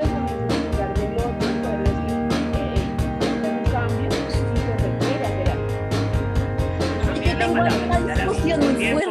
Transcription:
<<
  \new Staff \with { instrumentName = "Clean electric guitar" } { \time 4/4 \key ees \major \tempo 4 = 133 g'8 bes8 ees'8 g'8 g8 ees'8 bes8 ees'8 | g'8 bes8 ees'8 g'8 g8 ees'8 bes8 ees'8 | <aes bes'>8 c'8 ees'8 bes'8 c'8 ees'8 c'8 ees'8 | <aes bes'>8 c'8 ees'8 bes'8 c'8 ees'8 c'8 ees'8 |
bes'8 bes8 ees'8 bes'8 g8 ees'8 bes8 ees'8 | }
  \new Staff \with { instrumentName = "Steel-string acoustic guitar" } { \time 4/4 \key ees \major <ees bes ees' g'>16 <bes ees' g'>4~ <bes ees' g'>16 <ees bes ees' g'>4 <ees bes ees' g'>8 <ees bes ees' g'>8 <ees bes ees' g'>8 | <ees bes ees' g'>16 <bes ees' g'>4~ <bes ees' g'>16 <bes ees' g'>4 <ees bes ees' g'>8 <ees bes ees' g'>8 <ees bes ees' g'>8 | <aes bes ees' aes' c''>16 <ees' aes' c''>4~ <ees' aes' c''>16 <bes ees' aes' c''>4 <bes ees' aes' c''>8 <bes ees' aes' c''>8 <bes ees' aes' c''>8 | <aes bes ees' aes' c''>16 <ees' aes' c''>4~ <ees' aes' c''>16 <bes ees' aes' c''>4 <bes ees' aes' c''>8 <bes ees' aes' c''>8 <bes ees' aes' c''>8 |
<ees g bes ees' g'>16 <bes ees' g'>4~ <bes ees' g'>16 <g bes ees' g'>4 <g bes ees' g'>8 <g bes ees' g'>8 <g bes ees' g'>8 | }
  \new Staff \with { instrumentName = "Fingered electric bass" } { \clef bass \time 4/4 \key ees \major ees,8. bes,,16 ees,8 c,4 d,4 d,8 | ees,8. d,16 ees,8 d,4 c,4 r8 | aes,,8. g,,16 c,8 aes,,4 bes,,4 g,,8 | aes,,8. g,,16 aes,,8 g,,4 f,,4 r8 |
ees,8. bes,,16 ees,8 c,4 d,4 d,8 | }
  \new DrumStaff \with { instrumentName = "Drums" } \drummode { \time 4/4 <hh bd>8 hh8 <hh sn>8 <hh bd>8 <hh bd>8 <hh bd>8 <hh sn>8 hh8 | <hh bd>8 hh8 <hh sn>8 <hh bd>8 <hh bd sn>8 <hh bd>8 <hh sn>8 hh8 | <hh bd>8 hh8 <hh sn>8 <hh bd>8 <hh bd sn>8 <hh bd>8 <hh sn>8 hh8 | <hh bd>8 hh8 <hh sn>8 <hh bd>8 <hh bd>8 <hh bd>8 <hh sn>8 <hh bd>8 |
<hh bd>8 hh8 <hh sn>8 <hh bd>8 <hh bd>8 <hh bd>8 <hh sn>8 hh8 | }
>>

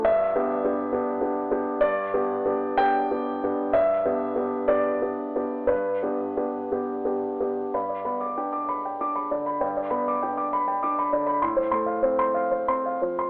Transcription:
\new Staff \with { instrumentName = "Grand piano" } { \time 6/8 \key g \mixolydian \tempo 4. = 64 << { e''2. | d''4. g''4. | e''4. d''4. | b'2~ b'8 r8 |
b''16 d''16 b''16 d'''16 g''16 d'''16 b''16 g''16 d'''16 b''16 d''16 b''16 | g''16 d''16 b''16 d'''16 g''16 d'''16 b''16 g''16 d'''16 b''16 d''16 b''16 | c'''16 c''16 c'''16 f''16 c''16 c'''16 f''16 c''16 c'''16 f''16 c''16 c'''16 | } \\ { g,8 <b d' g'>8 <b d' g'>8 <b d' g'>8 <b d' g'>8 <b d' g'>8 | g,8 <b d' g'>8 <b d' g'>8 <b d' g'>8 <b d' g'>8 <b d' g'>8 | g,8 <b d' g'>8 <b d' g'>8 <b d' g'>8 <b d' g'>8 <b d' g'>8 | g,8 <b d' g'>8 <b d' g'>8 <b d' g'>8 <b d' g'>8 <b d' g'>8 |
g,8 b8 d'4 d'8 d8 | g,8 b8 d'4 d'8 d8 | a,8 a8 c'4 c'8 f8 | } >> }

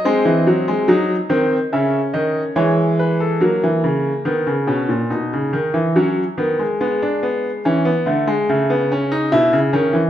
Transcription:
<<
  \new Staff \with { instrumentName = "Grand piano" } { \time 4/4 \key cis \phrygian \tempo 4 = 71 << { dis''2 e''8 dis''8 cis''8 b'16 a'16 | r1 | r1 | } \\ { bis4 dis'8 bis8 cis'4 gis4 | ais4 b8 cis'8 dis'4 cis'8 b16 gis16 | b16 d'16 b8 cis'16 b16 a16 gis16 a16 b16 cis'16 dis'16 e'8 cis'8 | } >> }
  \new Staff \with { instrumentName = "Grand piano" } { \clef bass \time 4/4 \key cis \phrygian gis16 e16 fis16 gis16 fis8 dis8 cis8 dis8 e4 | fis16 e16 cis8 dis16 cis16 b,16 ais,16 b,16 cis16 dis16 e16 fis8 dis8 | gis4 e8 d8 cis4 b,16 cis16 dis16 e16 | }
>>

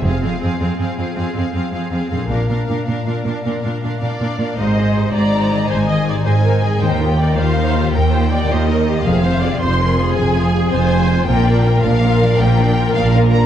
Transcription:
<<
  \new Staff \with { instrumentName = "Violin section" } { \time 12/8 \key aes \lydian \tempo 4. = 107 << { r1. | r1 r8 d''4. | ees''4. bes''4. aes''4. aes''4. | g''4. f''4. g''4. ees''4. |
f''4. c'''4. aes''4. aes''4. | g''4. f''4. g''4. f''8 r8 bes''8 | } \\ { f''8 f''8 f''8 f''8 f''8 f''8 f''8 f''8 f''8 f''8 f''8 f''8 | f''8 f''8 f''8 f''8 f''8 f''8 f''8 f''8 f''8 f''8 f''8 f''8 | r1. | r1. |
r1. | r1. | } >> }
  \new Staff \with { instrumentName = "Violin section" } { \time 12/8 \key aes \lydian aes'8 aes'8 aes'8 aes'8 aes'8 aes'8 aes'8 aes'8 aes'8 aes'8 aes'8 aes'8 | bes'8 bes'8 bes'8 bes'8 bes'8 bes'8 bes'8 bes'8 bes'8 bes'8 bes'8 bes'8 | <ees' c''>8 <aes' ees''>8 <ees' c''>8 <aes' ees''>8 <ees' c''>8 <aes' ees''>8 <ees' c''>8 <aes' ees''>8 <ees' c''>8 <aes' ees''>8 <ees' c''>8 <aes' ees''>8 | <ees' bes'>8 <f' g'>8 <ees' bes'>8 <f' g'>8 <ees' bes'>8 <f' g'>8 <ees' bes'>8 <f' g'>8 <ees' bes'>8 <f' g'>8 <ees' bes'>8 <f' g'>8 |
<c' aes'>8 <f' c''>8 <c' aes'>8 <f' c''>8 <c' aes'>8 <f' c''>8 <c' aes'>8 <f' c''>8 <c' aes'>8 <f' c''>8 <c' aes'>8 <f' c''>8 | <f' bes'>8 <d' d''>8 <f' bes'>8 <d' d''>8 <f' bes'>8 <d' d''>8 <f' bes'>8 <d' d''>8 <f' bes'>8 <d' d''>8 <f' bes'>8 <d' d''>8 | }
  \new Staff \with { instrumentName = "Viola section" } { \time 12/8 \key aes \lydian c'8 c'8 c'8 c'8 c'8 c'8 c'8 c'8 c'8 c'8 c'8 c'8 | d'8 d'8 d'8 d'8 d'8 d'8 d'8 d'8 d'8 d'8 d'8 d'8 | c''4. d''4. c''8 ees''8 d''8 c''8 bes'8 aes'8 | c''8 bes'8 d''8 c''4. bes'8 c''8 d''8 c''8 bes'8 g'8 |
aes'8 c''8 d''8 c''8 bes'8 aes'2 c''4. | bes'1. | }
  \new Staff \with { instrumentName = "Harp" } { \time 12/8 \key aes \lydian <f, c' f' aes'>1. | <bes, d' f' bes'>1. | aes,8 ees'8 aes'8 c''8 ees'8 ees8 ees'8 ees8 aes'8 c''8 ees'8 ees8 | ees8 ees'8 f'8 bes'8 ees'8 bes8 ees'8 bes8 f'8 bes'8 ees'8 bes8 |
f8 f'8 aes'8 c''8 f'8 c'8 f'8 c'8 aes'8 c''8 f'8 c'8 | bes,8 d'8 f'8 bes'8 d'8 f8 d'8 f8 f'8 bes'8 d'8 f8 | }
  \new Staff \with { instrumentName = "Cello section" } { \clef bass \time 12/8 \key aes \lydian f,8 f,8 f,8 f,8 f,8 f,8 f,8 f,8 f,8 f,8 f,8 f,8 | bes,8 bes,8 bes,8 bes,8 bes,8 bes,8 bes,8 bes,8 bes,8 bes,8 bes,8 bes,8 | aes,4. aes,4. aes,4. aes,4. | ees,4. ees,4. ees,4. ees,4. |
f,4. f,4. f,4. f,4. | bes,4. bes,4. bes,4. bes,4. | }
  \new Staff \with { instrumentName = "Double bass section" } { \clef bass \time 12/8 \key aes \lydian f,,8 r1 r4. | bes,,8 r1 r4. | aes,,4. aes,,4. aes,,4. aes,,4. | ees,4. ees,4. ees,4. ees,4. |
f,,4. f,,4. f,,4. f,,4. | bes,,4. bes,,4. bes,,4. bes,,4. | }
>>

